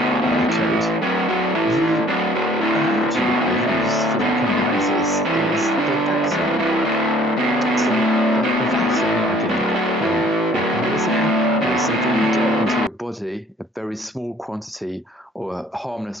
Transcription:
0.00 0.18 D2 medium
0.00 0.18 B2 medium
0.22 0.45 D2 medium
0.22 0.45 B2 medium
0.49 0.96 A2 medium
0.49 0.96 E3 medium
1.02 1.25 A2 medium
1.02 1.25 F#3 medium
1.28 1.52 A2 medium
1.28 1.52 F#3 medium
1.55 2.02 A2 medium
1.55 2.02 E3 loud
2.08 2.31 A2 medium
2.08 2.32 F#3 medium
2.35 2.58 A2 medium
2.35 2.59 F#3 medium
2.61 3.08 D2 medium
2.61 3.09 A2 medium
3.14 3.38 D2 medium
3.14 3.38 B2 medium
3.41 3.64 D2 medium
3.41 3.64 B2 medium
3.67 4.14 D2 medium
3.67 4.15 A2 medium
4.19 4.43 D2 medium
4.19 4.44 B2 loud
4.46 4.70 D2 medium
4.46 4.70 B2 medium
4.72 5.20 G2 medium
4.72 5.21 D3 medium
5.26 5.50 G2 medium
5.26 5.50 E3 medium
5.52 5.76 G2 medium
5.52 5.77 E3 medium
5.78 6.26 G2 medium
5.78 6.27 D3 medium
6.31 6.55 G2 medium
6.31 6.56 E3 medium
6.59 6.83 G2 medium
6.59 6.83 E3 medium
6.85 7.32 D2 medium
6.85 7.33 A2 medium
7.37 7.61 D2 medium
7.37 7.61 B2 medium
7.64 7.88 D2 medium
7.64 7.88 B2 medium
7.90 8.38 D2 medium
7.90 8.38 A2 medium
8.43 8.67 D2 medium
8.43 8.67 B2 loud
8.70 8.94 D2 medium
8.70 8.94 B2 medium
8.96 9.44 A2 medium
8.96 9.44 E3 medium
9.49 9.73 A2 medium
9.49 9.73 F#3 medium
9.75 9.99 A2 medium
9.75 10.00 F#3 medium
10.02 10.50 A2 medium
10.02 10.50 E3 loud
10.55 10.79 A2 medium
10.55 10.79 F#3 medium
10.83 11.06 A2 medium
10.83 11.06 F#3 medium
11.08 11.56 D2 medium
11.08 11.56 A2 medium
11.61 11.85 D2 medium
11.61 11.85 B2 medium
11.88 12.11 D2 medium
11.88 12.11 B2 medium
12.13 12.61 D2 medium
12.13 12.61 A2 loud
12.66 12.87 D2 medium
12.66 12.87 B2 loud

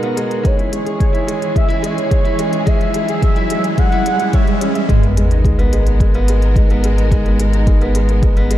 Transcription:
0.00 0.41 B2 medium
0.00 0.17 G#3 loud
0.00 0.03 B3 loud
0.00 0.17 B3 medium
0.00 0.31 D#4 medium
0.00 0.43 F#4 medium
0.00 0.48 A#4 loud
0.00 0.41 A#5 medium
0.00 closed hi-hat soft
0.00 riser medium
0.17 0.30 G#3 loud
0.17 closed hi-hat medium
0.31 0.39 D#4 medium
0.31 closed hi-hat soft
0.43 4.85 E3 medium
0.43 0.57 G#3 loud
0.43 4.85 C#4 medium
0.43 4.86 G#4 medium
0.43 1.57 C#5 loud
0.43 kick loud
0.43 closed hi-hat soft
0.58 0.72 E4 medium
0.58 closed hi-hat soft
0.72 0.80 G#3 medium
0.72 closed hi-hat medium
0.85 0.99 G#4 medium
0.85 closed hi-hat soft
0.99 1.13 G#3 medium
0.99 kick loud
0.99 closed hi-hat soft
1.13 1.27 E4 medium
1.13 closed hi-hat soft
1.27 1.41 G#3 medium
1.27 closed hi-hat medium
1.41 1.55 E4 medium
1.41 closed hi-hat soft
1.55 1.69 G#3 medium
1.55 1.87 E5 loud
1.55 kick loud
1.55 closed hi-hat soft
1.68 1.77 E4 loud
1.68 closed hi-hat soft
1.82 1.96 G#3 loud
1.82 2.69 C#5 loud
1.82 closed hi-hat medium
1.96 2.10 G#4 medium
1.96 closed hi-hat soft
2.10 2.24 G#3 medium
2.10 kick loud
2.10 closed hi-hat soft
2.25 2.38 E4 loud
2.25 closed hi-hat soft
2.39 2.52 G#3 loud
2.39 closed hi-hat medium
2.53 2.61 G#4 medium
2.53 closed hi-hat soft
2.66 2.80 G#3 loud
2.66 3.80 E5 loud
2.66 kick loud
2.66 closed hi-hat soft
2.80 2.94 E4 medium
2.80 closed hi-hat soft
2.94 3.03 G#3 medium
2.94 closed hi-hat medium
3.09 3.22 G#4 medium
3.09 closed hi-hat soft
3.22 3.36 G#3 medium
3.22 kick loud
3.22 closed hi-hat soft
3.36 3.50 E4 loud
3.36 closed hi-hat soft
3.50 3.64 G#3 medium
3.50 closed hi-hat medium
3.64 3.78 E4 medium
3.64 closed hi-hat soft
3.78 3.92 G#3 medium
3.78 4.36 F#5 loud
3.78 kick loud
3.78 closed hi-hat soft
3.92 4.00 E4 loud
3.92 closed hi-hat soft
4.06 4.20 G#3 medium
4.06 closed hi-hat medium
4.20 4.33 E4 medium
4.20 closed hi-hat soft
4.33 4.47 C#5 medium
4.33 4.62 E5 loud
4.33 kick loud
4.33 closed hi-hat soft
4.47 4.61 G#3 medium
4.47 closed hi-hat soft
4.61 4.74 C#4 medium
4.61 closed hi-hat medium
4.75 4.88 E5 medium
4.75 closed hi-hat soft
4.88 8.57 G#1 medium
4.88 8.57 G#3 medium
4.88 5.02 G#3 loud
4.88 8.57 B3 medium
4.88 8.57 A#4 medium
4.88 kick loud
4.88 closed hi-hat soft
4.88 sub drop medium
5.02 5.16 B3 medium
5.02 closed hi-hat soft
5.17 5.25 G#3 medium
5.17 closed hi-hat medium
5.31 5.44 D#4 medium
5.31 closed hi-hat soft
5.45 5.58 G#3 medium
5.45 kick loud
5.45 closed hi-hat soft
5.59 5.72 B3 loud
5.59 closed hi-hat soft
5.73 5.86 G#3 medium
5.73 closed hi-hat medium
5.87 6.00 B3 medium
5.87 closed hi-hat soft
6.00 6.14 G#3 medium
6.00 kick loud
6.00 closed hi-hat soft
6.14 6.23 B3 loud
6.14 closed hi-hat soft
6.28 6.42 G#3 loud
6.28 closed hi-hat medium
6.42 6.56 D#4 medium
6.42 closed hi-hat soft
6.56 6.70 G#3 medium
6.56 kick loud
6.56 closed hi-hat soft
6.70 6.84 B3 loud
6.70 closed hi-hat soft
6.84 6.97 G#3 loud
6.84 closed hi-hat medium
6.98 7.06 D#4 medium
6.98 closed hi-hat soft
7.11 7.25 G#3 loud
7.11 kick loud
7.11 closed hi-hat soft
7.26 7.39 B3 medium
7.26 closed hi-hat soft
7.39 7.47 G#3 medium
7.39 closed hi-hat medium
7.53 7.67 D#4 medium
7.53 closed hi-hat soft
7.67 7.81 G#3 medium
7.67 kick loud
7.67 closed hi-hat soft
7.81 7.95 B3 loud
7.81 closed hi-hat soft
7.95 8.08 G#3 medium
7.95 closed hi-hat medium
8.09 8.22 B3 medium
8.09 closed hi-hat soft
8.23 8.36 G#3 medium
8.23 kick loud
8.23 closed hi-hat soft
8.37 8.45 B3 loud
8.37 closed hi-hat soft
8.50 8.57 G#3 loud
8.50 closed hi-hat medium

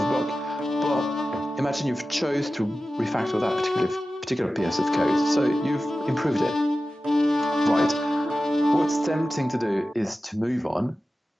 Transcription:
0.00 0.57 D3 medium
0.00 0.89 A3 soft
0.00 0.60 D4 loud
0.59 2.42 D3 medium
0.59 1.78 D4 medium
0.91 2.13 A3 soft
2.13 2.21 D4 medium
2.19 2.28 E4 medium
2.27 2.36 D4 medium
2.35 2.43 E4 medium
2.42 2.53 D4 medium
2.51 2.60 E4 medium
2.59 2.68 D4 medium
2.66 2.77 E4 medium
2.75 2.83 D4 medium
2.81 2.90 E4 medium
2.88 3.16 D4 medium
3.17 4.24 F#4 medium
4.52 4.61 E4 medium
4.58 6.45 D3 medium
4.58 5.54 D4 medium
4.58 5.50 D4 loud
4.90 6.15 A3 soft
5.51 5.62 D4 medium
5.61 5.71 E4 medium
5.69 5.76 D4 medium
5.75 5.86 E4 medium
5.84 5.92 D4 medium
5.90 6.00 E4 medium
5.98 6.07 D4 medium
6.05 6.14 E4 medium
6.12 6.21 D4 medium
6.20 6.30 E4 medium
6.28 6.74 D4 medium
6.33 6.73 D4 medium
7.04 8.29 D3 medium
7.04 8.25 D4 loud
7.04 8.19 D4 medium
7.39 8.60 A3 soft
8.24 8.32 E4 medium
8.30 9.93 D3 medium
8.30 9.21 D4 medium
8.30 9.25 D4 medium
8.61 9.89 A3 soft

